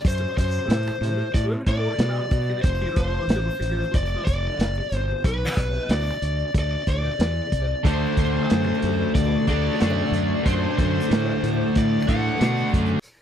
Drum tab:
HH |xxxxxxxx|xxxxxxxx|xxxxxxxx|xxxxxxxx|
SD |--o---o-|-oo---o-|--o---o-|--o---o-|
BD |oo--oo-o|oo--oo--|oo--oo-o|oo--oo--|

HH |xxxxxxxx|
SD |-oo---o-|
BD |oo--oo-o|